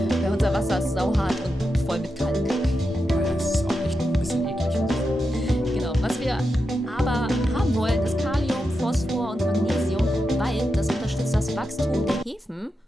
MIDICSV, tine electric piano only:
0, 0, Header, 1, 2, 480
1, 0, Start_track
1, 0, Key_signature, 1, "minor"
1, 0, Tempo, 599401
1, 562, Time_signature, 4, 2, 24, 8
1, 9795, End_track
2, 0, Start_track
2, 0, Title_t, "Tine electric piano"
2, 0, Program_c, 0, 4
2, 0, Control_c, 0, 64, 127
2, 0, Note_on_c, 0, 55, 77
2, 0, Note_on_c, 0, 64, 69
2, 0, Note_on_c, 0, 66, 71
2, 0, Note_on_c, 0, 67, 77
2, 0, Note_on_c, 0, 74, 76
2, 311, Note_off_c, 0, 64, 0
2, 316, Note_off_c, 0, 74, 0
2, 318, Note_on_c, 0, 60, 78
2, 321, Note_on_c, 0, 64, 74
2, 322, Note_off_c, 0, 67, 0
2, 325, Note_off_c, 0, 66, 0
2, 326, Note_on_c, 0, 69, 70
2, 326, Note_on_c, 0, 74, 86
2, 332, Control_c, 0, 64, 0
2, 337, Note_off_c, 0, 55, 0
2, 461, Control_c, 0, 64, 127
2, 1207, Note_off_c, 0, 60, 0
2, 1208, Note_off_c, 0, 64, 0
2, 1210, Note_off_c, 0, 74, 0
2, 1211, Note_off_c, 0, 69, 0
2, 1753, Note_on_c, 0, 60, 76
2, 1756, Note_on_c, 0, 64, 69
2, 1761, Note_on_c, 0, 69, 66
2, 1765, Note_on_c, 0, 74, 82
2, 2422, Note_off_c, 0, 60, 0
2, 2424, Note_off_c, 0, 64, 0
2, 2426, Note_off_c, 0, 69, 0
2, 2428, Note_off_c, 0, 74, 0
2, 2473, Note_on_c, 0, 55, 86
2, 2476, Note_on_c, 0, 64, 69
2, 2478, Note_on_c, 0, 66, 74
2, 2482, Note_on_c, 0, 74, 96
2, 2491, Control_c, 0, 64, 0
2, 2635, Control_c, 0, 64, 127
2, 3364, Note_off_c, 0, 55, 0
2, 3365, Note_off_c, 0, 64, 0
2, 3366, Note_off_c, 0, 66, 0
2, 3368, Note_off_c, 0, 74, 0
2, 3561, Note_on_c, 0, 79, 54
2, 3567, Note_on_c, 0, 74, 53
2, 3675, Note_off_c, 0, 79, 0
2, 3678, Note_off_c, 0, 74, 0
2, 3681, Note_on_c, 0, 76, 66
2, 3687, Note_on_c, 0, 71, 52
2, 3795, Note_off_c, 0, 76, 0
2, 3798, Note_off_c, 0, 71, 0
2, 3802, Note_on_c, 0, 74, 54
2, 3804, Note_on_c, 0, 69, 48
2, 3916, Note_on_c, 0, 58, 83
2, 3918, Note_on_c, 0, 63, 74
2, 3923, Note_on_c, 0, 67, 78
2, 3925, Note_on_c, 0, 72, 91
2, 3931, Control_c, 0, 64, 0
2, 4029, Note_off_c, 0, 74, 0
2, 4031, Note_off_c, 0, 69, 0
2, 4088, Control_c, 0, 64, 127
2, 4362, Note_off_c, 0, 58, 0
2, 4363, Note_off_c, 0, 63, 0
2, 4365, Note_off_c, 0, 67, 0
2, 4366, Note_off_c, 0, 72, 0
2, 4398, Note_on_c, 0, 57, 82
2, 4398, Note_on_c, 0, 62, 76
2, 4405, Note_on_c, 0, 66, 74
2, 4409, Note_on_c, 0, 71, 88
2, 4412, Control_c, 0, 64, 0
2, 4575, Control_c, 0, 64, 127
2, 5286, Note_off_c, 0, 57, 0
2, 5286, Note_off_c, 0, 62, 0
2, 5289, Note_off_c, 0, 66, 0
2, 5291, Note_off_c, 0, 71, 0
2, 5594, Note_on_c, 0, 57, 80
2, 5594, Note_on_c, 0, 62, 63
2, 5598, Note_on_c, 0, 66, 70
2, 5603, Note_on_c, 0, 71, 90
2, 5828, Note_off_c, 0, 57, 0
2, 5838, Note_off_c, 0, 62, 0
2, 5838, Note_on_c, 0, 57, 73
2, 5839, Note_off_c, 0, 66, 0
2, 5839, Note_off_c, 0, 71, 0
2, 5844, Note_on_c, 0, 60, 70
2, 5846, Note_on_c, 0, 63, 74
2, 5848, Note_on_c, 0, 71, 81
2, 5851, Control_c, 0, 64, 0
2, 5977, Control_c, 0, 64, 127
2, 6282, Note_off_c, 0, 57, 0
2, 6286, Note_off_c, 0, 60, 0
2, 6287, Note_off_c, 0, 63, 0
2, 6288, Note_off_c, 0, 71, 0
2, 6317, Note_on_c, 0, 55, 87
2, 6321, Note_on_c, 0, 64, 73
2, 6323, Note_on_c, 0, 66, 72
2, 6327, Note_on_c, 0, 74, 91
2, 6332, Control_c, 0, 64, 0
2, 6448, Control_c, 0, 64, 127
2, 7205, Note_off_c, 0, 55, 0
2, 7207, Note_off_c, 0, 64, 0
2, 7208, Note_off_c, 0, 66, 0
2, 7210, Note_off_c, 0, 74, 0
2, 7520, Note_on_c, 0, 67, 69
2, 7524, Note_on_c, 0, 64, 69
2, 7527, Note_on_c, 0, 66, 69
2, 7532, Note_on_c, 0, 74, 93
2, 7992, Note_off_c, 0, 64, 0
2, 7998, Note_on_c, 0, 60, 74
2, 8000, Note_off_c, 0, 67, 0
2, 8001, Note_on_c, 0, 64, 76
2, 8003, Note_off_c, 0, 66, 0
2, 8006, Note_off_c, 0, 74, 0
2, 8006, Note_on_c, 0, 69, 73
2, 8010, Note_on_c, 0, 73, 75
2, 8011, Control_c, 0, 64, 0
2, 8057, Note_off_c, 0, 73, 0
2, 8062, Note_on_c, 0, 74, 91
2, 8164, Control_c, 0, 64, 127
2, 8885, Note_off_c, 0, 60, 0
2, 8887, Note_off_c, 0, 64, 0
2, 8889, Note_off_c, 0, 69, 0
2, 8918, Note_off_c, 0, 74, 0
2, 9435, Note_on_c, 0, 60, 78
2, 9438, Note_on_c, 0, 62, 53
2, 9440, Note_on_c, 0, 69, 72
2, 9444, Note_on_c, 0, 74, 84
2, 9488, Note_on_c, 0, 64, 73
2, 9491, Note_off_c, 0, 62, 0
2, 9680, Note_on_c, 0, 84, 63
2, 9682, Note_off_c, 0, 74, 0
2, 9686, Note_on_c, 0, 79, 50
2, 9794, Note_off_c, 0, 84, 0
2, 9795, Note_off_c, 0, 60, 0
2, 9795, Note_off_c, 0, 64, 0
2, 9795, Note_off_c, 0, 69, 0
2, 9795, Note_off_c, 0, 79, 0
2, 9795, End_track
0, 0, End_of_file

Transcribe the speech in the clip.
Weil unser Wasser ist sauhart und voll mit Kalk. Oh ja, es ist auch echt ein bisschen eklig, muss ich sagen. Genau, was wir aber haben wollen, ist Kalium, Phosphor und Magnesium, weil das unterstützt das Wachstum der Hefen